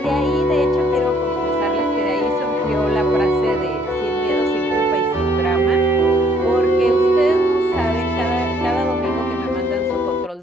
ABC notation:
X:1
M:12/8
L:1/8
Q:3/8=47
K:Bm
V:1 name="Violin"
B8- B A3 | G =c B c B A4 G c B |]
V:2 name="Grand piano"
D,, [DB] [FB] [FB] [DB] [FB] D,, [DB] [FB] [FB] [DB] [FB] | E,, [=CG] [EG] [EG] [CG] [EG] E,, [CG] [EG] [EG] [CG] [EG] |]
V:3 name="Cello"
F2 E3 D F2 E F2 A | G3 F3 E2 D =C z2 |]